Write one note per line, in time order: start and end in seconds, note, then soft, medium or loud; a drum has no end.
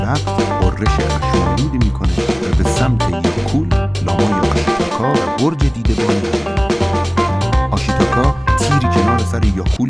0.00 0.81 G1 medium
0.15 closed hi-hat medium
0.27 0.50 G3 medium
0.27 closed hi-hat soft
0.38 snare loud
0.38 closed hi-hat medium
0.51 0.59 D4 loud
0.62 0.68 G3 loud
0.62 kick medium
0.62 closed hi-hat medium
0.86 1.17 D2 medium
0.86 0.95 G4 medium
0.86 kick medium
0.86 closed hi-hat medium
0.98 1.07 F3 medium
0.98 snare soft
1.09 1.15 D4 medium
1.09 closed hi-hat medium
1.22 2.36 C2 medium
1.22 1.45 C4 medium
1.33 snare loud
1.33 closed hi-hat medium
1.46 1.54 D4 medium
1.57 closed hi-hat medium
1.81 kick medium
1.81 closed hi-hat medium
2.04 kick medium
2.04 open hi-hat medium
2.18 snare medium
2.28 snare loud
2.28 closed hi-hat medium
2.41 snare soft
2.53 2.71 D2 medium
2.53 kick loud
2.53 closed hi-hat medium
2.65 2.75 G3 medium
2.65 snare soft
2.76 3.08 A#1 medium
2.76 2.86 G3 medium
2.76 closed hi-hat medium
3.00 3.06 D4 loud
3.00 closed hi-hat medium
3.13 3.18 G3 medium
3.24 snare loud
3.24 closed hi-hat medium
3.36 3.67 G1 medium
3.36 snare soft
3.48 closed hi-hat medium
3.71 4.38 G1 medium
3.71 3.84 G3 loud
3.71 kick medium
3.71 closed hi-hat medium
3.95 closed hi-hat medium
4.08 4.31 G3 medium
4.08 closed hi-hat soft
4.19 snare loud
4.19 closed hi-hat medium
4.32 4.40 D4 loud
4.43 4.61 D2 medium
4.43 4.49 G3 loud
4.43 snare loud
4.43 closed hi-hat medium
4.56 snare medium
4.56 closed hi-hat medium
4.67 4.76 G4 medium
4.67 snare loud
4.67 closed hi-hat medium
4.80 4.88 F3 medium
4.80 snare loud
4.80 closed hi-hat medium
4.91 4.97 D4 medium
4.91 closed hi-hat medium
5.04 5.26 C4 medium
5.15 snare loud
5.15 closed hi-hat medium
5.27 5.36 D4 medium
5.38 closed hi-hat medium
5.61 kick loud
5.61 closed hi-hat medium
5.85 kick medium
5.85 open hi-hat medium
5.98 snare medium
6.09 snare loud
6.09 closed hi-hat medium
6.23 snare soft
6.33 snare loud
6.33 closed hi-hat medium
6.46 6.56 G3 medium
6.57 6.67 G3 medium
6.57 kick medium
6.57 closed hi-hat medium
6.70 snare loud
6.70 closed hi-hat medium
6.81 7.30 F1 medium
6.81 6.93 G3 loud
6.81 snare medium
6.81 closed hi-hat medium
6.93 7.02 D4 medium
6.93 snare soft
7.05 closed hi-hat medium
7.17 7.26 F4 medium
7.17 snare loud
7.17 closed hi-hat medium
7.29 7.43 G2 medium
7.29 7.40 D4 medium
7.41 7.50 A#1 medium
7.41 7.50 G3 medium
7.41 closed hi-hat medium
7.52 8.43 C2 medium
7.52 7.64 C4 medium
7.52 kick medium
7.52 closed hi-hat medium
7.77 closed hi-hat medium
7.88 8.12 C4 medium
7.88 closed hi-hat soft
8.00 snare loud
8.00 closed hi-hat medium
8.12 8.21 G4 medium
8.24 8.30 C4 loud
8.24 kick loud
8.24 closed hi-hat medium
8.47 8.79 G1 medium
8.47 8.57 C5 medium
8.47 kick medium
8.47 closed hi-hat medium
8.60 8.69 A#3 medium
8.60 snare soft
8.71 8.77 G4 medium
8.71 closed hi-hat medium
8.84 9.77 F2 medium
8.84 9.07 F4 medium
8.96 snare loud
8.96 closed hi-hat medium
9.08 9.16 G4 medium
9.18 closed hi-hat medium
9.43 kick medium
9.43 closed hi-hat medium
9.66 kick medium
9.66 open hi-hat medium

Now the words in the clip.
وقت قررش خشمالودی می‌کنه و به سمت یاکول لامای آشیتاکا و برج دیدبانی حمله می‌کنه. آشیتاکا تیری کنار سر یاکول